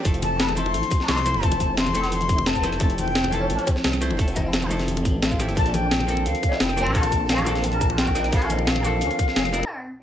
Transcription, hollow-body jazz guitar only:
X:1
M:4/4
L:1/8
Q:1/4=174
K:F
V:1 name="Hollow-body jazz guitar"
[F,A,CEA]3 [F,A,CEA]4 [F,A,CEc] | [F,A,CEA]3 [F,A,CEA]4 [F,A,CEc] | [F,A,CEA]3 [F,A,CEA]4 [F,A,CEc] | [F,A,CEA]3 [F,A,CEA]4 [F,A,CEG] |
[F,B,CDA]3 [F,B,CDA]4 [F,B,CDB] | [F,B,CDA]3 [F,B,CDA]4 [F,B,CDB] | [F,B,CDA]3 [F,B,CDA]4 [F,B,CDB] |]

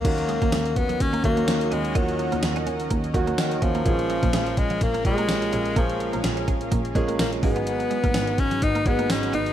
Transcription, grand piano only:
X:1
M:4/4
L:1/8
Q:"Swing 16ths" 1/4=126
K:Ebm
V:1 name="Grand piano"
[E,G,B,DG]3 z2 [E,G,B,DG]2 z | [E,G,B,DFG]3 z2 [E,G,B,DG]2 z | [F,A,B,CDA]3 z2 [F,A,B,D=GA]2 z | [F,A,B,DA]3 z2 [F,A,B,DA]2 [G,A,CEA]- |
[G,A,CEA]2 z3 [G,A,CEA]2 z |]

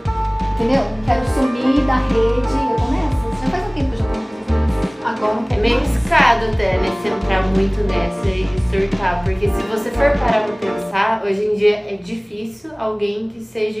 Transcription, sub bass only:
X:1
M:4/4
L:1/16
Q:"Swing 16ths" 1/4=88
K:Gm
V:1 name="Sub bass" clef=bass
G,,,2 G,,, D,,,4 F,,, z2 G,,,4- G,,, z | G,,,2 G,,, D,,,4 F,,, z2 D,, G,,, z4 | G,,,2 B,,, D,,,4 F,,, z2 G,,,4- G,,, z | G,,,2 B,,, D,,,4 F,,, z2 G,,, G,,, z4 |]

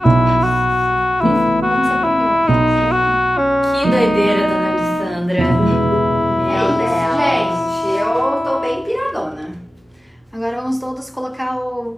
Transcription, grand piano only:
X:1
M:12/8
L:1/8
Q:3/8=43
K:E
V:1 name="Grand piano" clef=bass
B,,,3 [E,A,B,]3 B,,,3 [F,A,B,]3 | [E,,B,,G,B,EG]12 |]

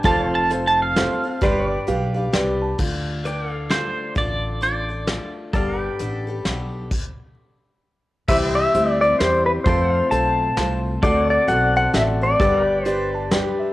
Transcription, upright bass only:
X:1
M:3/4
L:1/8
Q:"Swing" 1/4=131
K:Ddor
V:1 name="Upright bass" clef=bass
F,,,6 | G,,,2 B,,,2 C,,2 | D,,6 | A,,,6 |
G,,,2 A,,,2 B,,,2 | z6 | C,,2 D,,2 E,,2 | F,,2 B,,,2 C,,2 |
D,,2 B,,,2 A,,,2 | G,,,6 |]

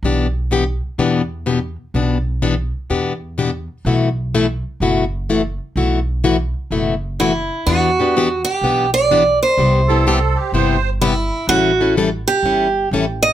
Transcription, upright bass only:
X:1
M:4/4
L:1/8
Q:"Swing" 1/4=126
K:Em
V:1 name="Upright bass" clef=bass
B,,,4 E,,4 | B,,,4 E,,4 | B,,,4 F,,,4 | B,,,4 F,,,4 |
E,,4 B,,,4 | C,,4 G,,,4 | A,,,4 G,,,2 A,,,2 |]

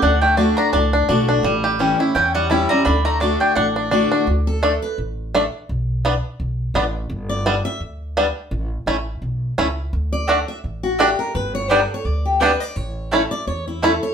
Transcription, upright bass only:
X:1
M:4/4
L:1/8
Q:"Swing" 1/4=170
K:D
V:1 name="Upright bass" clef=bass
D,,4 C,,2 B,,,2 | A,,,4 E,,4 | D,,4 A,,,4 | D,,4 A,,,4 |
B,,,4 B,,,2 A,,,2 | G,,,4 D,,4 | A,,,2 A,,,2 B,,,2 C,,2 | D,,4 A,,,4 |
G,,,4 D,,4 | A,,,4 E,,4 |]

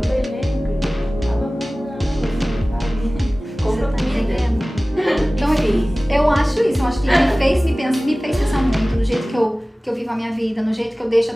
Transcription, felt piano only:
X:1
M:4/4
L:1/16
Q:"Swing 16ths" 1/4=76
K:Fm
V:1 name="Felt piano" clef=bass
B, A, E, z B, A, z4 E, B, A,2 E, B, | A, F, E, z A, F, z4 E, A, F,2 E, A, | B, G, F, z B, G, z4 F, B, G,2 F, B, |]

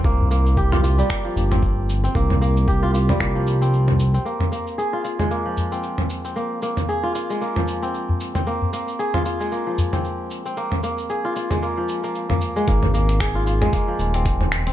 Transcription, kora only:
X:1
M:4/4
L:1/16
Q:"Swing 16ths" 1/4=114
K:Cphr
V:1 name="Kora"
B, z B,2 G F F G, B, F,2 C z3 C | B, z B,2 G F F G, B, F,2 C z3 C | B, z B,2 A F F A, B, F,2 C z3 C | B, z B,2 A F F A, B, F,2 C z3 C |
B, z B,2 A F F A, B, F,2 C z3 C | B, z B,2 A F F A, B, F, z B, z B, z A, | B, z B,2 A F F A, B, F,2 C z3 C |]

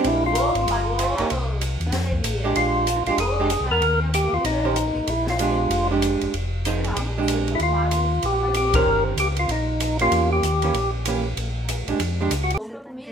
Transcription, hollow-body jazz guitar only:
X:1
M:4/4
L:1/8
Q:"Swing" 1/4=191
K:Bbmix
V:1 name="Hollow-body jazz guitar"
[A,DG]2 z4 z [B,EG] | z6 z [A,DG]- | [A,DG]2 z [A,DG] z [A,DG] z2 | z4 z [E,_DGc] z2 |
z2 [A,DG]3 [A,DG]3 | z2 [F,CEA]2 z [A,DG]3 | z6 z [E,_DGc]- | [E,_DGc]2 z4 z [B,DG]- |
[B,_DG]2 z [=E,B,^CG] z2 [E,B,CG] z | z3 [A,DG] z [A,DG] z2 |]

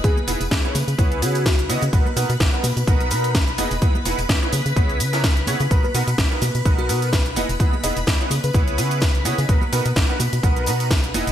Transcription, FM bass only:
X:1
M:4/4
L:1/16
Q:"Swing 16ths" 1/4=127
K:B
V:1 name="FM bass" clef=bass
E,, z E,,, E,,, E,, z C, C, C,,2 C,2 C,,2 C, C, | B,,, z B,, B,, B,,, z B,, B,, B,,,2 B,,2 B,,,2 E,,, E,,, | E,, z E,,, E,,, E,, z C, C, C,,2 C,2 C,,2 C, C, | B,,, z B,, B,, B,,, z B,, B,, B,,,2 B,,2 B,,,2 E,,, E,,, |
E,, z E,,, E,,, E,, z C, C, C,,2 C,2 C,,2 C, C, | B,,, z B,, B,, B,,, z B,, B,, B,,,2 B,,2 B,,,2 E,,, E,,, |]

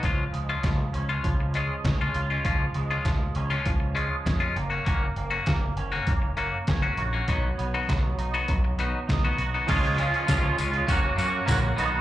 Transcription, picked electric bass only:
X:1
M:4/4
L:1/8
Q:1/4=99
K:Dbmix
V:1 name="Picked electric bass" clef=bass
D,, D,, D,, D,, D,,2 D,, D,, | D,, D,, D,, D,, D,,2 F,, G,,, | G,,, G,,, G,,, G,,, G,,,2 G,,, B,,, | C,, C,, C,, C,, C,,2 C,, C,, |
D,,2 D,, D,, G,,, G,, B,,, C,, |]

